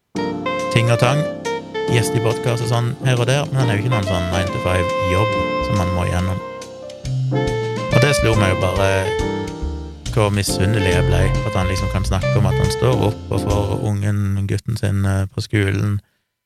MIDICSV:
0, 0, Header, 1, 6, 480
1, 0, Start_track
1, 0, Tempo, 430416
1, 175, Time_signature, 4, 2, 24, 8
1, 15476, End_track
2, 0, Start_track
2, 0, Title_t, "Soprano saxophone"
2, 0, Program_c, 0, 64
2, 200, Note_on_c, 0, 70, 65
2, 336, Note_off_c, 0, 70, 0
2, 511, Note_on_c, 0, 72, 84
2, 983, Note_on_c, 0, 74, 76
2, 999, Note_off_c, 0, 72, 0
2, 1456, Note_off_c, 0, 74, 0
2, 1623, Note_on_c, 0, 70, 70
2, 1762, Note_off_c, 0, 70, 0
2, 1946, Note_on_c, 0, 69, 63
2, 3332, Note_off_c, 0, 69, 0
2, 4047, Note_on_c, 0, 70, 61
2, 4181, Note_off_c, 0, 70, 0
2, 4368, Note_on_c, 0, 72, 75
2, 4433, Note_off_c, 0, 72, 0
2, 4535, Note_on_c, 0, 76, 77
2, 4809, Note_off_c, 0, 76, 0
2, 4833, Note_on_c, 0, 74, 75
2, 5006, Note_on_c, 0, 72, 91
2, 5022, Note_off_c, 0, 74, 0
2, 7390, Note_off_c, 0, 72, 0
2, 8201, Note_on_c, 0, 69, 80
2, 8676, Note_on_c, 0, 72, 77
2, 8692, Note_off_c, 0, 69, 0
2, 8827, Note_off_c, 0, 72, 0
2, 8840, Note_on_c, 0, 74, 102
2, 9274, Note_off_c, 0, 74, 0
2, 9321, Note_on_c, 0, 72, 82
2, 9787, Note_on_c, 0, 70, 73
2, 9804, Note_off_c, 0, 72, 0
2, 10086, Note_off_c, 0, 70, 0
2, 10093, Note_on_c, 0, 69, 74
2, 10538, Note_off_c, 0, 69, 0
2, 12045, Note_on_c, 0, 69, 74
2, 12518, Note_on_c, 0, 72, 80
2, 12535, Note_off_c, 0, 69, 0
2, 13463, Note_off_c, 0, 72, 0
2, 13640, Note_on_c, 0, 74, 76
2, 13776, Note_off_c, 0, 74, 0
2, 13955, Note_on_c, 0, 69, 75
2, 14389, Note_off_c, 0, 69, 0
2, 15476, End_track
3, 0, Start_track
3, 0, Title_t, "Grand piano"
3, 0, Program_c, 1, 0
3, 165, Note_on_c, 1, 43, 50
3, 166, Note_on_c, 1, 36, 51
3, 171, Note_on_c, 1, 53, 50
3, 174, Note_on_c, 1, 58, 44
3, 180, Note_on_c, 1, 62, 47
3, 180, Note_on_c, 1, 69, 60
3, 1113, Note_off_c, 1, 43, 0
3, 1129, Note_on_c, 1, 43, 35
3, 1136, Note_on_c, 1, 52, 35
3, 1141, Note_on_c, 1, 57, 36
3, 1151, Note_on_c, 1, 60, 33
3, 1159, Note_on_c, 1, 67, 38
3, 2075, Note_off_c, 1, 36, 0
3, 2078, Note_off_c, 1, 43, 0
3, 2079, Note_off_c, 1, 53, 0
3, 2080, Note_off_c, 1, 58, 0
3, 2082, Note_off_c, 1, 62, 0
3, 2090, Note_off_c, 1, 69, 0
3, 2091, Note_on_c, 1, 36, 49
3, 2094, Note_off_c, 1, 52, 0
3, 2094, Note_on_c, 1, 43, 39
3, 2096, Note_on_c, 1, 53, 44
3, 2097, Note_off_c, 1, 57, 0
3, 2097, Note_on_c, 1, 58, 42
3, 2099, Note_on_c, 1, 62, 44
3, 2102, Note_off_c, 1, 60, 0
3, 2106, Note_off_c, 1, 67, 0
3, 2107, Note_on_c, 1, 69, 53
3, 3327, Note_off_c, 1, 43, 0
3, 3343, Note_on_c, 1, 43, 36
3, 3354, Note_on_c, 1, 52, 36
3, 3365, Note_on_c, 1, 57, 35
3, 3369, Note_on_c, 1, 60, 34
3, 3378, Note_on_c, 1, 67, 44
3, 3964, Note_off_c, 1, 36, 0
3, 3975, Note_off_c, 1, 43, 0
3, 3981, Note_on_c, 1, 36, 45
3, 3983, Note_off_c, 1, 53, 0
3, 3992, Note_on_c, 1, 43, 41
3, 3995, Note_off_c, 1, 58, 0
3, 4000, Note_on_c, 1, 53, 47
3, 4006, Note_off_c, 1, 52, 0
3, 4006, Note_off_c, 1, 62, 0
3, 4011, Note_off_c, 1, 57, 0
3, 4012, Note_on_c, 1, 58, 43
3, 4013, Note_off_c, 1, 60, 0
3, 4018, Note_off_c, 1, 67, 0
3, 4019, Note_off_c, 1, 69, 0
3, 4022, Note_on_c, 1, 62, 45
3, 4036, Note_on_c, 1, 69, 49
3, 4778, Note_off_c, 1, 43, 0
3, 4795, Note_on_c, 1, 43, 37
3, 4806, Note_on_c, 1, 52, 36
3, 4812, Note_on_c, 1, 57, 39
3, 4825, Note_on_c, 1, 60, 35
3, 4829, Note_on_c, 1, 67, 43
3, 5865, Note_off_c, 1, 36, 0
3, 5881, Note_on_c, 1, 36, 43
3, 5890, Note_off_c, 1, 43, 0
3, 5907, Note_on_c, 1, 43, 40
3, 5917, Note_off_c, 1, 53, 0
3, 5930, Note_off_c, 1, 52, 0
3, 5933, Note_off_c, 1, 57, 0
3, 5933, Note_off_c, 1, 58, 0
3, 5934, Note_on_c, 1, 53, 41
3, 5938, Note_off_c, 1, 62, 0
3, 5939, Note_off_c, 1, 60, 0
3, 5942, Note_off_c, 1, 67, 0
3, 5945, Note_off_c, 1, 69, 0
3, 5960, Note_on_c, 1, 58, 40
3, 5980, Note_on_c, 1, 62, 42
3, 6003, Note_on_c, 1, 69, 47
3, 7134, Note_on_c, 1, 70, 41
3, 7373, Note_on_c, 1, 72, 38
3, 7469, Note_off_c, 1, 70, 0
3, 7612, Note_on_c, 1, 74, 47
3, 7743, Note_off_c, 1, 72, 0
3, 7828, Note_off_c, 1, 36, 0
3, 7841, Note_off_c, 1, 43, 0
3, 7854, Note_off_c, 1, 53, 0
3, 7867, Note_off_c, 1, 58, 0
3, 7877, Note_off_c, 1, 62, 0
3, 7889, Note_off_c, 1, 69, 0
3, 7948, Note_off_c, 1, 74, 0
3, 8155, Note_on_c, 1, 55, 55
3, 8156, Note_on_c, 1, 50, 60
3, 8165, Note_on_c, 1, 60, 58
3, 8170, Note_on_c, 1, 65, 59
3, 8175, Note_on_c, 1, 69, 64
3, 8311, Note_off_c, 1, 50, 0
3, 8311, Note_off_c, 1, 55, 0
3, 8316, Note_off_c, 1, 60, 0
3, 8318, Note_off_c, 1, 65, 0
3, 8321, Note_off_c, 1, 69, 0
3, 9282, Note_on_c, 1, 48, 48
3, 9289, Note_on_c, 1, 53, 44
3, 9296, Note_on_c, 1, 58, 44
3, 9298, Note_on_c, 1, 64, 48
3, 9301, Note_on_c, 1, 67, 57
3, 9572, Note_off_c, 1, 48, 0
3, 9575, Note_off_c, 1, 53, 0
3, 9578, Note_off_c, 1, 58, 0
3, 9580, Note_off_c, 1, 64, 0
3, 9581, Note_off_c, 1, 67, 0
3, 10247, Note_on_c, 1, 52, 53
3, 10259, Note_on_c, 1, 69, 47
3, 10263, Note_on_c, 1, 62, 49
3, 10267, Note_on_c, 1, 67, 55
3, 10269, Note_on_c, 1, 70, 64
3, 10982, Note_off_c, 1, 52, 0
3, 10988, Note_off_c, 1, 69, 0
3, 10990, Note_off_c, 1, 62, 0
3, 10992, Note_off_c, 1, 67, 0
3, 10993, Note_off_c, 1, 70, 0
3, 11678, Note_on_c, 1, 50, 54
3, 11691, Note_on_c, 1, 55, 51
3, 11693, Note_on_c, 1, 60, 51
3, 11696, Note_on_c, 1, 65, 52
3, 11705, Note_on_c, 1, 69, 64
3, 12418, Note_off_c, 1, 50, 0
3, 12424, Note_off_c, 1, 55, 0
3, 12425, Note_off_c, 1, 60, 0
3, 12427, Note_off_c, 1, 65, 0
3, 12431, Note_off_c, 1, 69, 0
3, 14398, Note_on_c, 1, 50, 57
3, 14406, Note_on_c, 1, 55, 54
3, 14415, Note_on_c, 1, 60, 54
3, 14421, Note_on_c, 1, 65, 52
3, 14422, Note_on_c, 1, 69, 64
3, 14552, Note_off_c, 1, 50, 0
3, 14556, Note_off_c, 1, 55, 0
3, 14560, Note_off_c, 1, 60, 0
3, 14563, Note_off_c, 1, 65, 0
3, 14563, Note_off_c, 1, 69, 0
3, 14886, Note_on_c, 1, 50, 56
3, 14890, Note_on_c, 1, 55, 46
3, 14897, Note_on_c, 1, 60, 49
3, 14902, Note_on_c, 1, 65, 49
3, 14907, Note_on_c, 1, 69, 58
3, 15476, Note_off_c, 1, 50, 0
3, 15476, Note_off_c, 1, 55, 0
3, 15476, Note_off_c, 1, 60, 0
3, 15476, Note_off_c, 1, 65, 0
3, 15476, Note_off_c, 1, 69, 0
3, 15476, End_track
4, 0, Start_track
4, 0, Title_t, "Upright bass"
4, 0, Program_c, 2, 32
4, 7851, Note_on_c, 2, 48, 72
4, 8318, Note_off_c, 2, 48, 0
4, 8324, Note_on_c, 2, 46, 79
4, 8794, Note_off_c, 2, 46, 0
4, 8800, Note_on_c, 2, 45, 68
4, 9099, Note_off_c, 2, 45, 0
4, 9279, Note_on_c, 2, 43, 73
4, 9752, Note_off_c, 2, 43, 0
4, 9763, Note_on_c, 2, 41, 76
4, 10234, Note_off_c, 2, 41, 0
4, 10242, Note_on_c, 2, 43, 77
4, 10541, Note_off_c, 2, 43, 0
4, 10722, Note_on_c, 2, 38, 65
4, 11193, Note_off_c, 2, 38, 0
4, 11211, Note_on_c, 2, 34, 70
4, 11505, Note_off_c, 2, 34, 0
4, 11688, Note_on_c, 2, 31, 68
4, 12156, Note_off_c, 2, 31, 0
4, 12162, Note_on_c, 2, 29, 89
4, 12633, Note_off_c, 2, 29, 0
4, 12652, Note_on_c, 2, 33, 70
4, 13116, Note_off_c, 2, 33, 0
4, 13123, Note_on_c, 2, 34, 73
4, 13593, Note_off_c, 2, 34, 0
4, 13602, Note_on_c, 2, 36, 78
4, 14073, Note_off_c, 2, 36, 0
4, 14084, Note_on_c, 2, 38, 77
4, 14548, Note_off_c, 2, 38, 0
4, 14555, Note_on_c, 2, 41, 71
4, 15029, Note_off_c, 2, 41, 0
4, 15047, Note_on_c, 2, 40, 74
4, 15476, Note_off_c, 2, 40, 0
4, 15476, End_track
5, 0, Start_track
5, 0, Title_t, "Muted upright bass strokes"
5, 9125, Note_on_c, 9, 29, 38
5, 9236, Note_off_c, 9, 29, 0
5, 10558, Note_on_c, 9, 29, 35
5, 10670, Note_off_c, 9, 29, 0
5, 11527, Note_on_c, 9, 29, 36
5, 11639, Note_off_c, 9, 29, 0
5, 15476, End_track
6, 0, Start_track
6, 0, Title_t, "Drums"
6, 179, Note_on_c, 9, 51, 49
6, 291, Note_off_c, 9, 51, 0
6, 660, Note_on_c, 9, 44, 44
6, 660, Note_on_c, 9, 51, 50
6, 772, Note_off_c, 9, 44, 0
6, 772, Note_off_c, 9, 51, 0
6, 971, Note_on_c, 9, 51, 31
6, 1082, Note_off_c, 9, 51, 0
6, 1135, Note_on_c, 9, 51, 44
6, 1246, Note_off_c, 9, 51, 0
6, 1615, Note_on_c, 9, 44, 44
6, 1615, Note_on_c, 9, 51, 48
6, 1726, Note_off_c, 9, 44, 0
6, 1726, Note_off_c, 9, 51, 0
6, 2093, Note_on_c, 9, 51, 41
6, 2204, Note_off_c, 9, 51, 0
6, 2407, Note_on_c, 9, 51, 32
6, 2519, Note_off_c, 9, 51, 0
6, 2568, Note_on_c, 9, 44, 50
6, 2568, Note_on_c, 9, 51, 52
6, 2679, Note_off_c, 9, 44, 0
6, 2679, Note_off_c, 9, 51, 0
6, 2731, Note_on_c, 9, 38, 23
6, 2843, Note_off_c, 9, 38, 0
6, 2887, Note_on_c, 9, 51, 31
6, 2898, Note_on_c, 9, 38, 27
6, 2998, Note_off_c, 9, 51, 0
6, 3009, Note_off_c, 9, 38, 0
6, 3047, Note_on_c, 9, 51, 49
6, 3158, Note_off_c, 9, 51, 0
6, 3529, Note_on_c, 9, 44, 54
6, 3529, Note_on_c, 9, 51, 49
6, 3641, Note_off_c, 9, 44, 0
6, 3641, Note_off_c, 9, 51, 0
6, 3849, Note_on_c, 9, 51, 33
6, 3960, Note_off_c, 9, 51, 0
6, 4014, Note_on_c, 9, 51, 43
6, 4125, Note_off_c, 9, 51, 0
6, 4490, Note_on_c, 9, 44, 47
6, 4490, Note_on_c, 9, 51, 58
6, 4601, Note_off_c, 9, 44, 0
6, 4601, Note_off_c, 9, 51, 0
6, 4812, Note_on_c, 9, 38, 34
6, 4923, Note_off_c, 9, 38, 0
6, 4981, Note_on_c, 9, 51, 50
6, 5093, Note_off_c, 9, 51, 0
6, 5456, Note_on_c, 9, 44, 49
6, 5456, Note_on_c, 9, 51, 57
6, 5568, Note_off_c, 9, 44, 0
6, 5568, Note_off_c, 9, 51, 0
6, 5767, Note_on_c, 9, 51, 37
6, 5878, Note_off_c, 9, 51, 0
6, 5936, Note_on_c, 9, 51, 45
6, 6048, Note_off_c, 9, 51, 0
6, 6253, Note_on_c, 9, 36, 35
6, 6364, Note_off_c, 9, 36, 0
6, 6420, Note_on_c, 9, 44, 45
6, 6420, Note_on_c, 9, 51, 54
6, 6532, Note_off_c, 9, 44, 0
6, 6532, Note_off_c, 9, 51, 0
6, 6903, Note_on_c, 9, 51, 49
6, 7014, Note_off_c, 9, 51, 0
6, 7378, Note_on_c, 9, 44, 43
6, 7378, Note_on_c, 9, 51, 48
6, 7489, Note_off_c, 9, 44, 0
6, 7489, Note_off_c, 9, 51, 0
6, 7691, Note_on_c, 9, 51, 36
6, 7802, Note_off_c, 9, 51, 0
6, 7863, Note_on_c, 9, 51, 57
6, 7975, Note_off_c, 9, 51, 0
6, 8334, Note_on_c, 9, 44, 53
6, 8334, Note_on_c, 9, 51, 65
6, 8446, Note_off_c, 9, 44, 0
6, 8446, Note_off_c, 9, 51, 0
6, 8496, Note_on_c, 9, 38, 25
6, 8608, Note_off_c, 9, 38, 0
6, 8654, Note_on_c, 9, 51, 37
6, 8660, Note_on_c, 9, 38, 37
6, 8766, Note_off_c, 9, 51, 0
6, 8772, Note_off_c, 9, 38, 0
6, 8821, Note_on_c, 9, 38, 32
6, 8821, Note_on_c, 9, 51, 52
6, 8933, Note_off_c, 9, 38, 0
6, 8933, Note_off_c, 9, 51, 0
6, 9129, Note_on_c, 9, 36, 47
6, 9240, Note_off_c, 9, 36, 0
6, 9289, Note_on_c, 9, 44, 52
6, 9289, Note_on_c, 9, 51, 56
6, 9401, Note_off_c, 9, 44, 0
6, 9401, Note_off_c, 9, 51, 0
6, 9608, Note_on_c, 9, 51, 39
6, 9719, Note_off_c, 9, 51, 0
6, 9766, Note_on_c, 9, 51, 60
6, 9878, Note_off_c, 9, 51, 0
6, 10246, Note_on_c, 9, 44, 45
6, 10246, Note_on_c, 9, 51, 63
6, 10358, Note_off_c, 9, 44, 0
6, 10358, Note_off_c, 9, 51, 0
6, 10565, Note_on_c, 9, 51, 56
6, 10677, Note_off_c, 9, 51, 0
6, 11215, Note_on_c, 9, 44, 53
6, 11215, Note_on_c, 9, 51, 67
6, 11326, Note_off_c, 9, 44, 0
6, 11326, Note_off_c, 9, 51, 0
6, 11527, Note_on_c, 9, 51, 40
6, 11638, Note_off_c, 9, 51, 0
6, 11697, Note_on_c, 9, 51, 59
6, 11809, Note_off_c, 9, 51, 0
6, 12170, Note_on_c, 9, 44, 57
6, 12170, Note_on_c, 9, 51, 59
6, 12281, Note_off_c, 9, 44, 0
6, 12281, Note_off_c, 9, 51, 0
6, 12651, Note_on_c, 9, 38, 36
6, 12651, Note_on_c, 9, 51, 54
6, 12762, Note_off_c, 9, 38, 0
6, 12762, Note_off_c, 9, 51, 0
6, 12970, Note_on_c, 9, 36, 44
6, 13081, Note_off_c, 9, 36, 0
6, 13135, Note_on_c, 9, 44, 43
6, 13135, Note_on_c, 9, 51, 61
6, 13246, Note_off_c, 9, 44, 0
6, 13246, Note_off_c, 9, 51, 0
6, 13452, Note_on_c, 9, 36, 46
6, 13563, Note_off_c, 9, 36, 0
6, 13621, Note_on_c, 9, 51, 55
6, 13732, Note_off_c, 9, 51, 0
6, 14097, Note_on_c, 9, 44, 54
6, 14097, Note_on_c, 9, 51, 57
6, 14208, Note_off_c, 9, 44, 0
6, 14208, Note_off_c, 9, 51, 0
6, 14414, Note_on_c, 9, 51, 53
6, 14526, Note_off_c, 9, 51, 0
6, 15057, Note_on_c, 9, 44, 53
6, 15057, Note_on_c, 9, 51, 56
6, 15168, Note_off_c, 9, 44, 0
6, 15168, Note_off_c, 9, 51, 0
6, 15476, End_track
0, 0, End_of_file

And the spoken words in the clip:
ting og tang, gjest i podkast og sånn her og der, men han er jo ikke noen sånn nine to five-jobb som han må gjennom. Og det slo meg jo bare hvor misunnelig jeg blei på at han liksom kan snakke om at han står opp og får ungen, gutten sin, eh, på skolen,